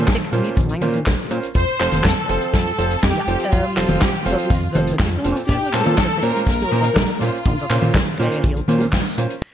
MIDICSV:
0, 0, Header, 1, 5, 480
1, 0, Start_track
1, 0, Tempo, 491803
1, 1518, Time_signature, 4, 2, 24, 8
1, 9196, End_track
2, 0, Start_track
2, 0, Title_t, "Violin section"
2, 0, Program_c, 0, 48
2, 0, Note_on_c, 0, 69, 100
2, 318, Note_off_c, 0, 69, 0
2, 1522, Note_on_c, 0, 72, 111
2, 1966, Note_off_c, 0, 72, 0
2, 2000, Note_on_c, 0, 69, 106
2, 2467, Note_off_c, 0, 69, 0
2, 2478, Note_on_c, 0, 69, 105
2, 2924, Note_off_c, 0, 69, 0
2, 2957, Note_on_c, 0, 67, 104
2, 3437, Note_off_c, 0, 67, 0
2, 3438, Note_on_c, 0, 65, 93
2, 3918, Note_off_c, 0, 65, 0
2, 3919, Note_on_c, 0, 67, 95
2, 4157, Note_on_c, 0, 65, 85
2, 4158, Note_off_c, 0, 67, 0
2, 4637, Note_off_c, 0, 65, 0
2, 5358, Note_on_c, 0, 67, 104
2, 5581, Note_off_c, 0, 67, 0
2, 5599, Note_on_c, 0, 69, 114
2, 6078, Note_off_c, 0, 69, 0
2, 6079, Note_on_c, 0, 70, 114
2, 6306, Note_off_c, 0, 70, 0
2, 6318, Note_on_c, 0, 70, 118
2, 6999, Note_off_c, 0, 70, 0
2, 7038, Note_on_c, 0, 65, 97
2, 7998, Note_off_c, 0, 65, 0
2, 9196, End_track
3, 0, Start_track
3, 0, Title_t, "Grand piano"
3, 0, Program_c, 1, 0
3, 319, Note_on_c, 1, 46, 93
3, 319, Note_on_c, 1, 61, 88
3, 319, Note_on_c, 1, 65, 84
3, 319, Note_on_c, 1, 70, 85
3, 319, Note_on_c, 1, 72, 105
3, 540, Note_off_c, 1, 46, 0
3, 540, Note_off_c, 1, 61, 0
3, 540, Note_off_c, 1, 65, 0
3, 540, Note_off_c, 1, 70, 0
3, 540, Note_off_c, 1, 72, 0
3, 798, Note_on_c, 1, 46, 89
3, 798, Note_on_c, 1, 61, 81
3, 798, Note_on_c, 1, 70, 81
3, 798, Note_on_c, 1, 72, 99
3, 799, Note_on_c, 1, 65, 82
3, 936, Note_off_c, 1, 46, 0
3, 936, Note_off_c, 1, 61, 0
3, 936, Note_off_c, 1, 70, 0
3, 936, Note_off_c, 1, 72, 0
3, 937, Note_off_c, 1, 65, 0
3, 1277, Note_on_c, 1, 61, 80
3, 1277, Note_on_c, 1, 65, 72
3, 1278, Note_on_c, 1, 70, 74
3, 1278, Note_on_c, 1, 72, 90
3, 1416, Note_off_c, 1, 61, 0
3, 1416, Note_off_c, 1, 65, 0
3, 1416, Note_off_c, 1, 70, 0
3, 1416, Note_off_c, 1, 72, 0
3, 1758, Note_on_c, 1, 53, 100
3, 1758, Note_on_c, 1, 60, 91
3, 1758, Note_on_c, 1, 65, 94
3, 1758, Note_on_c, 1, 69, 92
3, 1758, Note_on_c, 1, 72, 112
3, 1979, Note_off_c, 1, 53, 0
3, 1979, Note_off_c, 1, 60, 0
3, 1979, Note_off_c, 1, 65, 0
3, 1979, Note_off_c, 1, 69, 0
3, 1979, Note_off_c, 1, 72, 0
3, 2237, Note_on_c, 1, 53, 91
3, 2237, Note_on_c, 1, 60, 83
3, 2237, Note_on_c, 1, 65, 82
3, 2237, Note_on_c, 1, 69, 84
3, 2237, Note_on_c, 1, 72, 98
3, 2459, Note_off_c, 1, 53, 0
3, 2459, Note_off_c, 1, 60, 0
3, 2459, Note_off_c, 1, 65, 0
3, 2459, Note_off_c, 1, 69, 0
3, 2459, Note_off_c, 1, 72, 0
3, 2718, Note_on_c, 1, 53, 89
3, 2718, Note_on_c, 1, 60, 77
3, 2718, Note_on_c, 1, 65, 82
3, 2718, Note_on_c, 1, 69, 86
3, 2718, Note_on_c, 1, 72, 100
3, 2856, Note_off_c, 1, 60, 0
3, 2856, Note_off_c, 1, 69, 0
3, 2856, Note_off_c, 1, 72, 0
3, 2857, Note_off_c, 1, 53, 0
3, 2857, Note_off_c, 1, 65, 0
3, 3198, Note_on_c, 1, 53, 82
3, 3198, Note_on_c, 1, 60, 70
3, 3198, Note_on_c, 1, 65, 73
3, 3198, Note_on_c, 1, 69, 73
3, 3198, Note_on_c, 1, 72, 92
3, 3336, Note_off_c, 1, 60, 0
3, 3336, Note_off_c, 1, 65, 0
3, 3336, Note_off_c, 1, 69, 0
3, 3336, Note_off_c, 1, 72, 0
3, 3337, Note_off_c, 1, 53, 0
3, 3678, Note_on_c, 1, 53, 100
3, 3678, Note_on_c, 1, 60, 90
3, 3678, Note_on_c, 1, 65, 96
3, 3678, Note_on_c, 1, 69, 95
3, 3678, Note_on_c, 1, 72, 108
3, 3899, Note_off_c, 1, 60, 0
3, 3899, Note_off_c, 1, 65, 0
3, 3899, Note_off_c, 1, 69, 0
3, 3900, Note_off_c, 1, 53, 0
3, 3900, Note_off_c, 1, 72, 0
3, 4158, Note_on_c, 1, 53, 90
3, 4158, Note_on_c, 1, 60, 89
3, 4158, Note_on_c, 1, 65, 87
3, 4158, Note_on_c, 1, 69, 82
3, 4158, Note_on_c, 1, 72, 102
3, 4379, Note_off_c, 1, 53, 0
3, 4379, Note_off_c, 1, 60, 0
3, 4379, Note_off_c, 1, 69, 0
3, 4380, Note_off_c, 1, 65, 0
3, 4380, Note_off_c, 1, 72, 0
3, 4639, Note_on_c, 1, 53, 91
3, 4639, Note_on_c, 1, 60, 78
3, 4639, Note_on_c, 1, 65, 80
3, 4639, Note_on_c, 1, 69, 86
3, 4639, Note_on_c, 1, 72, 101
3, 4777, Note_off_c, 1, 53, 0
3, 4777, Note_off_c, 1, 60, 0
3, 4777, Note_off_c, 1, 65, 0
3, 4777, Note_off_c, 1, 69, 0
3, 4777, Note_off_c, 1, 72, 0
3, 5118, Note_on_c, 1, 60, 74
3, 5118, Note_on_c, 1, 65, 73
3, 5118, Note_on_c, 1, 72, 94
3, 5119, Note_on_c, 1, 46, 83
3, 5119, Note_on_c, 1, 69, 73
3, 5256, Note_off_c, 1, 60, 0
3, 5256, Note_off_c, 1, 65, 0
3, 5257, Note_off_c, 1, 46, 0
3, 5257, Note_off_c, 1, 69, 0
3, 5257, Note_off_c, 1, 72, 0
3, 5598, Note_on_c, 1, 46, 100
3, 5598, Note_on_c, 1, 61, 93
3, 5598, Note_on_c, 1, 65, 92
3, 5598, Note_on_c, 1, 70, 93
3, 5598, Note_on_c, 1, 72, 109
3, 5819, Note_off_c, 1, 46, 0
3, 5819, Note_off_c, 1, 61, 0
3, 5819, Note_off_c, 1, 65, 0
3, 5819, Note_off_c, 1, 72, 0
3, 5820, Note_off_c, 1, 70, 0
3, 6078, Note_on_c, 1, 46, 96
3, 6078, Note_on_c, 1, 61, 91
3, 6079, Note_on_c, 1, 65, 86
3, 6079, Note_on_c, 1, 70, 91
3, 6079, Note_on_c, 1, 72, 108
3, 6299, Note_off_c, 1, 46, 0
3, 6300, Note_off_c, 1, 61, 0
3, 6300, Note_off_c, 1, 65, 0
3, 6300, Note_off_c, 1, 70, 0
3, 6300, Note_off_c, 1, 72, 0
3, 6558, Note_on_c, 1, 61, 78
3, 6558, Note_on_c, 1, 65, 88
3, 6558, Note_on_c, 1, 70, 84
3, 6559, Note_on_c, 1, 46, 93
3, 6559, Note_on_c, 1, 72, 95
3, 6696, Note_off_c, 1, 61, 0
3, 6696, Note_off_c, 1, 65, 0
3, 6696, Note_off_c, 1, 70, 0
3, 6697, Note_off_c, 1, 46, 0
3, 6697, Note_off_c, 1, 72, 0
3, 7039, Note_on_c, 1, 46, 83
3, 7039, Note_on_c, 1, 61, 77
3, 7039, Note_on_c, 1, 65, 72
3, 7039, Note_on_c, 1, 70, 74
3, 7039, Note_on_c, 1, 72, 88
3, 7177, Note_off_c, 1, 46, 0
3, 7177, Note_off_c, 1, 61, 0
3, 7177, Note_off_c, 1, 65, 0
3, 7177, Note_off_c, 1, 70, 0
3, 7177, Note_off_c, 1, 72, 0
3, 7518, Note_on_c, 1, 65, 87
3, 7518, Note_on_c, 1, 70, 97
3, 7519, Note_on_c, 1, 46, 99
3, 7519, Note_on_c, 1, 61, 96
3, 7519, Note_on_c, 1, 72, 111
3, 7740, Note_off_c, 1, 46, 0
3, 7740, Note_off_c, 1, 61, 0
3, 7740, Note_off_c, 1, 65, 0
3, 7740, Note_off_c, 1, 70, 0
3, 7740, Note_off_c, 1, 72, 0
3, 7999, Note_on_c, 1, 46, 91
3, 7999, Note_on_c, 1, 61, 83
3, 7999, Note_on_c, 1, 65, 82
3, 7999, Note_on_c, 1, 70, 90
3, 7999, Note_on_c, 1, 72, 103
3, 8220, Note_off_c, 1, 46, 0
3, 8220, Note_off_c, 1, 61, 0
3, 8220, Note_off_c, 1, 65, 0
3, 8220, Note_off_c, 1, 70, 0
3, 8220, Note_off_c, 1, 72, 0
3, 8478, Note_on_c, 1, 70, 81
3, 8479, Note_on_c, 1, 46, 88
3, 8479, Note_on_c, 1, 61, 81
3, 8479, Note_on_c, 1, 65, 78
3, 8479, Note_on_c, 1, 72, 98
3, 8616, Note_off_c, 1, 70, 0
3, 8617, Note_off_c, 1, 46, 0
3, 8617, Note_off_c, 1, 61, 0
3, 8617, Note_off_c, 1, 65, 0
3, 8617, Note_off_c, 1, 72, 0
3, 8958, Note_on_c, 1, 61, 78
3, 8958, Note_on_c, 1, 72, 90
3, 8959, Note_on_c, 1, 65, 70
3, 8959, Note_on_c, 1, 70, 74
3, 9096, Note_off_c, 1, 72, 0
3, 9097, Note_off_c, 1, 61, 0
3, 9097, Note_off_c, 1, 65, 0
3, 9097, Note_off_c, 1, 70, 0
3, 9196, End_track
4, 0, Start_track
4, 0, Title_t, "Analog synth bass"
4, 0, Program_c, 2, 38
4, 77, Note_on_c, 2, 34, 80
4, 164, Note_off_c, 2, 34, 0
4, 317, Note_on_c, 2, 46, 81
4, 404, Note_off_c, 2, 46, 0
4, 557, Note_on_c, 2, 34, 85
4, 731, Note_off_c, 2, 34, 0
4, 797, Note_on_c, 2, 46, 105
4, 971, Note_off_c, 2, 46, 0
4, 1044, Note_on_c, 2, 34, 91
4, 1127, Note_off_c, 2, 34, 0
4, 1278, Note_on_c, 2, 46, 107
4, 1365, Note_off_c, 2, 46, 0
4, 1514, Note_on_c, 2, 41, 99
4, 1602, Note_off_c, 2, 41, 0
4, 1757, Note_on_c, 2, 29, 99
4, 1844, Note_off_c, 2, 29, 0
4, 1877, Note_on_c, 2, 29, 81
4, 1964, Note_off_c, 2, 29, 0
4, 2000, Note_on_c, 2, 41, 83
4, 2086, Note_off_c, 2, 41, 0
4, 2237, Note_on_c, 2, 29, 85
4, 2324, Note_off_c, 2, 29, 0
4, 2476, Note_on_c, 2, 41, 100
4, 2651, Note_off_c, 2, 41, 0
4, 2717, Note_on_c, 2, 29, 82
4, 2891, Note_off_c, 2, 29, 0
4, 2959, Note_on_c, 2, 41, 106
4, 3045, Note_off_c, 2, 41, 0
4, 3196, Note_on_c, 2, 29, 106
4, 3284, Note_off_c, 2, 29, 0
4, 3443, Note_on_c, 2, 41, 96
4, 3527, Note_off_c, 2, 41, 0
4, 3677, Note_on_c, 2, 29, 103
4, 3764, Note_off_c, 2, 29, 0
4, 3797, Note_on_c, 2, 29, 83
4, 3884, Note_off_c, 2, 29, 0
4, 3924, Note_on_c, 2, 41, 79
4, 4008, Note_off_c, 2, 41, 0
4, 4158, Note_on_c, 2, 29, 85
4, 4245, Note_off_c, 2, 29, 0
4, 4395, Note_on_c, 2, 41, 81
4, 4570, Note_off_c, 2, 41, 0
4, 4637, Note_on_c, 2, 29, 80
4, 4811, Note_off_c, 2, 29, 0
4, 4876, Note_on_c, 2, 41, 92
4, 5051, Note_off_c, 2, 41, 0
4, 5117, Note_on_c, 2, 29, 86
4, 5205, Note_off_c, 2, 29, 0
4, 5358, Note_on_c, 2, 34, 100
4, 5445, Note_off_c, 2, 34, 0
4, 5598, Note_on_c, 2, 46, 97
4, 5685, Note_off_c, 2, 46, 0
4, 5718, Note_on_c, 2, 46, 89
4, 5804, Note_off_c, 2, 46, 0
4, 5836, Note_on_c, 2, 34, 83
4, 5923, Note_off_c, 2, 34, 0
4, 6078, Note_on_c, 2, 46, 85
4, 6165, Note_off_c, 2, 46, 0
4, 6312, Note_on_c, 2, 34, 102
4, 6488, Note_off_c, 2, 34, 0
4, 6558, Note_on_c, 2, 46, 89
4, 6732, Note_off_c, 2, 46, 0
4, 6795, Note_on_c, 2, 34, 107
4, 6883, Note_off_c, 2, 34, 0
4, 7039, Note_on_c, 2, 46, 104
4, 7125, Note_off_c, 2, 46, 0
4, 7277, Note_on_c, 2, 34, 100
4, 7364, Note_off_c, 2, 34, 0
4, 7518, Note_on_c, 2, 46, 105
4, 7605, Note_off_c, 2, 46, 0
4, 7639, Note_on_c, 2, 46, 86
4, 7725, Note_off_c, 2, 46, 0
4, 7754, Note_on_c, 2, 34, 81
4, 7843, Note_off_c, 2, 34, 0
4, 7999, Note_on_c, 2, 46, 83
4, 8085, Note_off_c, 2, 46, 0
4, 8237, Note_on_c, 2, 34, 88
4, 8411, Note_off_c, 2, 34, 0
4, 8478, Note_on_c, 2, 46, 84
4, 8652, Note_off_c, 2, 46, 0
4, 8715, Note_on_c, 2, 34, 105
4, 8803, Note_off_c, 2, 34, 0
4, 8958, Note_on_c, 2, 46, 100
4, 9045, Note_off_c, 2, 46, 0
4, 9196, End_track
5, 0, Start_track
5, 0, Title_t, "Drums"
5, 73, Note_on_c, 9, 42, 83
5, 76, Note_on_c, 9, 39, 97
5, 77, Note_on_c, 9, 36, 112
5, 82, Note_on_c, 9, 38, 127
5, 171, Note_off_c, 9, 42, 0
5, 174, Note_off_c, 9, 39, 0
5, 175, Note_off_c, 9, 36, 0
5, 179, Note_off_c, 9, 38, 0
5, 205, Note_on_c, 9, 42, 52
5, 303, Note_off_c, 9, 42, 0
5, 324, Note_on_c, 9, 42, 88
5, 421, Note_off_c, 9, 42, 0
5, 431, Note_on_c, 9, 42, 56
5, 529, Note_off_c, 9, 42, 0
5, 557, Note_on_c, 9, 36, 125
5, 563, Note_on_c, 9, 42, 80
5, 566, Note_on_c, 9, 48, 54
5, 654, Note_off_c, 9, 36, 0
5, 661, Note_off_c, 9, 42, 0
5, 663, Note_off_c, 9, 48, 0
5, 676, Note_on_c, 9, 42, 53
5, 773, Note_off_c, 9, 42, 0
5, 793, Note_on_c, 9, 48, 65
5, 796, Note_on_c, 9, 42, 82
5, 891, Note_off_c, 9, 48, 0
5, 893, Note_off_c, 9, 42, 0
5, 914, Note_on_c, 9, 42, 60
5, 1011, Note_off_c, 9, 42, 0
5, 1036, Note_on_c, 9, 39, 91
5, 1039, Note_on_c, 9, 42, 73
5, 1042, Note_on_c, 9, 38, 108
5, 1044, Note_on_c, 9, 36, 97
5, 1133, Note_off_c, 9, 39, 0
5, 1137, Note_off_c, 9, 42, 0
5, 1139, Note_off_c, 9, 38, 0
5, 1141, Note_off_c, 9, 36, 0
5, 1159, Note_on_c, 9, 42, 47
5, 1256, Note_off_c, 9, 42, 0
5, 1274, Note_on_c, 9, 42, 95
5, 1372, Note_off_c, 9, 42, 0
5, 1399, Note_on_c, 9, 42, 66
5, 1496, Note_off_c, 9, 42, 0
5, 1514, Note_on_c, 9, 36, 113
5, 1520, Note_on_c, 9, 42, 87
5, 1612, Note_off_c, 9, 36, 0
5, 1618, Note_off_c, 9, 42, 0
5, 1642, Note_on_c, 9, 42, 49
5, 1739, Note_off_c, 9, 42, 0
5, 1761, Note_on_c, 9, 42, 88
5, 1762, Note_on_c, 9, 39, 72
5, 1858, Note_off_c, 9, 42, 0
5, 1859, Note_off_c, 9, 39, 0
5, 1879, Note_on_c, 9, 42, 64
5, 1883, Note_on_c, 9, 48, 72
5, 1977, Note_off_c, 9, 42, 0
5, 1981, Note_off_c, 9, 48, 0
5, 1991, Note_on_c, 9, 39, 89
5, 1996, Note_on_c, 9, 42, 88
5, 2000, Note_on_c, 9, 36, 101
5, 2007, Note_on_c, 9, 38, 118
5, 2088, Note_off_c, 9, 39, 0
5, 2093, Note_off_c, 9, 42, 0
5, 2097, Note_off_c, 9, 36, 0
5, 2105, Note_off_c, 9, 38, 0
5, 2236, Note_on_c, 9, 42, 92
5, 2334, Note_off_c, 9, 42, 0
5, 2356, Note_on_c, 9, 42, 61
5, 2453, Note_off_c, 9, 42, 0
5, 2473, Note_on_c, 9, 38, 57
5, 2476, Note_on_c, 9, 36, 109
5, 2479, Note_on_c, 9, 42, 85
5, 2570, Note_off_c, 9, 38, 0
5, 2573, Note_off_c, 9, 36, 0
5, 2577, Note_off_c, 9, 42, 0
5, 2593, Note_on_c, 9, 42, 48
5, 2691, Note_off_c, 9, 42, 0
5, 2720, Note_on_c, 9, 42, 90
5, 2818, Note_off_c, 9, 42, 0
5, 2840, Note_on_c, 9, 42, 60
5, 2938, Note_off_c, 9, 42, 0
5, 2957, Note_on_c, 9, 38, 119
5, 2959, Note_on_c, 9, 36, 94
5, 2959, Note_on_c, 9, 42, 89
5, 2964, Note_on_c, 9, 39, 82
5, 3055, Note_off_c, 9, 38, 0
5, 3056, Note_off_c, 9, 36, 0
5, 3056, Note_off_c, 9, 42, 0
5, 3062, Note_off_c, 9, 39, 0
5, 3196, Note_on_c, 9, 42, 91
5, 3294, Note_off_c, 9, 42, 0
5, 3317, Note_on_c, 9, 42, 65
5, 3415, Note_off_c, 9, 42, 0
5, 3436, Note_on_c, 9, 42, 83
5, 3443, Note_on_c, 9, 36, 105
5, 3533, Note_off_c, 9, 42, 0
5, 3541, Note_off_c, 9, 36, 0
5, 3557, Note_on_c, 9, 42, 51
5, 3654, Note_off_c, 9, 42, 0
5, 3679, Note_on_c, 9, 39, 76
5, 3682, Note_on_c, 9, 42, 84
5, 3777, Note_off_c, 9, 39, 0
5, 3780, Note_off_c, 9, 42, 0
5, 3794, Note_on_c, 9, 48, 82
5, 3799, Note_on_c, 9, 42, 66
5, 3891, Note_off_c, 9, 48, 0
5, 3897, Note_off_c, 9, 42, 0
5, 3911, Note_on_c, 9, 42, 90
5, 3917, Note_on_c, 9, 38, 123
5, 3919, Note_on_c, 9, 39, 87
5, 3924, Note_on_c, 9, 36, 105
5, 4009, Note_off_c, 9, 42, 0
5, 4015, Note_off_c, 9, 38, 0
5, 4017, Note_off_c, 9, 39, 0
5, 4022, Note_off_c, 9, 36, 0
5, 4034, Note_on_c, 9, 42, 47
5, 4131, Note_off_c, 9, 42, 0
5, 4158, Note_on_c, 9, 42, 93
5, 4256, Note_off_c, 9, 42, 0
5, 4277, Note_on_c, 9, 42, 66
5, 4374, Note_off_c, 9, 42, 0
5, 4395, Note_on_c, 9, 36, 124
5, 4398, Note_on_c, 9, 48, 71
5, 4401, Note_on_c, 9, 42, 84
5, 4492, Note_off_c, 9, 36, 0
5, 4496, Note_off_c, 9, 48, 0
5, 4498, Note_off_c, 9, 42, 0
5, 4520, Note_on_c, 9, 42, 48
5, 4617, Note_off_c, 9, 42, 0
5, 4636, Note_on_c, 9, 42, 82
5, 4636, Note_on_c, 9, 48, 81
5, 4733, Note_off_c, 9, 42, 0
5, 4733, Note_off_c, 9, 48, 0
5, 4755, Note_on_c, 9, 42, 68
5, 4853, Note_off_c, 9, 42, 0
5, 4873, Note_on_c, 9, 39, 83
5, 4875, Note_on_c, 9, 38, 110
5, 4876, Note_on_c, 9, 36, 105
5, 4877, Note_on_c, 9, 42, 90
5, 4971, Note_off_c, 9, 39, 0
5, 4972, Note_off_c, 9, 38, 0
5, 4974, Note_off_c, 9, 36, 0
5, 4975, Note_off_c, 9, 42, 0
5, 4993, Note_on_c, 9, 42, 50
5, 5090, Note_off_c, 9, 42, 0
5, 5120, Note_on_c, 9, 42, 103
5, 5217, Note_off_c, 9, 42, 0
5, 5235, Note_on_c, 9, 42, 69
5, 5333, Note_off_c, 9, 42, 0
5, 5357, Note_on_c, 9, 42, 85
5, 5358, Note_on_c, 9, 36, 109
5, 5455, Note_off_c, 9, 36, 0
5, 5455, Note_off_c, 9, 42, 0
5, 5475, Note_on_c, 9, 42, 54
5, 5573, Note_off_c, 9, 42, 0
5, 5596, Note_on_c, 9, 39, 78
5, 5596, Note_on_c, 9, 42, 85
5, 5694, Note_off_c, 9, 39, 0
5, 5694, Note_off_c, 9, 42, 0
5, 5714, Note_on_c, 9, 42, 70
5, 5725, Note_on_c, 9, 48, 82
5, 5812, Note_off_c, 9, 42, 0
5, 5822, Note_off_c, 9, 48, 0
5, 5834, Note_on_c, 9, 38, 117
5, 5836, Note_on_c, 9, 36, 108
5, 5837, Note_on_c, 9, 39, 88
5, 5842, Note_on_c, 9, 42, 89
5, 5932, Note_off_c, 9, 38, 0
5, 5934, Note_off_c, 9, 36, 0
5, 5935, Note_off_c, 9, 39, 0
5, 5940, Note_off_c, 9, 42, 0
5, 6071, Note_on_c, 9, 42, 88
5, 6169, Note_off_c, 9, 42, 0
5, 6200, Note_on_c, 9, 42, 66
5, 6298, Note_off_c, 9, 42, 0
5, 6312, Note_on_c, 9, 36, 114
5, 6316, Note_on_c, 9, 42, 95
5, 6318, Note_on_c, 9, 38, 57
5, 6410, Note_off_c, 9, 36, 0
5, 6413, Note_off_c, 9, 42, 0
5, 6416, Note_off_c, 9, 38, 0
5, 6449, Note_on_c, 9, 42, 52
5, 6546, Note_off_c, 9, 42, 0
5, 6553, Note_on_c, 9, 42, 85
5, 6651, Note_off_c, 9, 42, 0
5, 6675, Note_on_c, 9, 42, 66
5, 6773, Note_off_c, 9, 42, 0
5, 6795, Note_on_c, 9, 36, 113
5, 6796, Note_on_c, 9, 38, 120
5, 6796, Note_on_c, 9, 42, 84
5, 6800, Note_on_c, 9, 39, 90
5, 6893, Note_off_c, 9, 36, 0
5, 6893, Note_off_c, 9, 42, 0
5, 6894, Note_off_c, 9, 38, 0
5, 6897, Note_off_c, 9, 39, 0
5, 7036, Note_on_c, 9, 42, 93
5, 7134, Note_off_c, 9, 42, 0
5, 7166, Note_on_c, 9, 42, 73
5, 7264, Note_off_c, 9, 42, 0
5, 7277, Note_on_c, 9, 36, 118
5, 7279, Note_on_c, 9, 42, 93
5, 7375, Note_off_c, 9, 36, 0
5, 7377, Note_off_c, 9, 42, 0
5, 7399, Note_on_c, 9, 42, 47
5, 7496, Note_off_c, 9, 42, 0
5, 7518, Note_on_c, 9, 42, 97
5, 7521, Note_on_c, 9, 39, 75
5, 7615, Note_off_c, 9, 42, 0
5, 7618, Note_off_c, 9, 39, 0
5, 7632, Note_on_c, 9, 48, 88
5, 7642, Note_on_c, 9, 42, 70
5, 7730, Note_off_c, 9, 48, 0
5, 7739, Note_off_c, 9, 42, 0
5, 7754, Note_on_c, 9, 36, 99
5, 7757, Note_on_c, 9, 39, 96
5, 7760, Note_on_c, 9, 42, 94
5, 7764, Note_on_c, 9, 38, 125
5, 7852, Note_off_c, 9, 36, 0
5, 7855, Note_off_c, 9, 39, 0
5, 7858, Note_off_c, 9, 42, 0
5, 7861, Note_off_c, 9, 38, 0
5, 7883, Note_on_c, 9, 42, 58
5, 7980, Note_off_c, 9, 42, 0
5, 8003, Note_on_c, 9, 42, 90
5, 8100, Note_off_c, 9, 42, 0
5, 8118, Note_on_c, 9, 42, 69
5, 8216, Note_off_c, 9, 42, 0
5, 8237, Note_on_c, 9, 36, 112
5, 8239, Note_on_c, 9, 48, 58
5, 8241, Note_on_c, 9, 42, 89
5, 8334, Note_off_c, 9, 36, 0
5, 8337, Note_off_c, 9, 48, 0
5, 8339, Note_off_c, 9, 42, 0
5, 8361, Note_on_c, 9, 42, 53
5, 8459, Note_off_c, 9, 42, 0
5, 8470, Note_on_c, 9, 48, 83
5, 8479, Note_on_c, 9, 42, 97
5, 8568, Note_off_c, 9, 48, 0
5, 8577, Note_off_c, 9, 42, 0
5, 8592, Note_on_c, 9, 42, 66
5, 8689, Note_off_c, 9, 42, 0
5, 8713, Note_on_c, 9, 39, 87
5, 8715, Note_on_c, 9, 36, 98
5, 8715, Note_on_c, 9, 38, 108
5, 8723, Note_on_c, 9, 42, 94
5, 8811, Note_off_c, 9, 39, 0
5, 8812, Note_off_c, 9, 36, 0
5, 8813, Note_off_c, 9, 38, 0
5, 8821, Note_off_c, 9, 42, 0
5, 8836, Note_on_c, 9, 42, 52
5, 8933, Note_off_c, 9, 42, 0
5, 8958, Note_on_c, 9, 42, 95
5, 9055, Note_off_c, 9, 42, 0
5, 9079, Note_on_c, 9, 42, 65
5, 9176, Note_off_c, 9, 42, 0
5, 9196, End_track
0, 0, End_of_file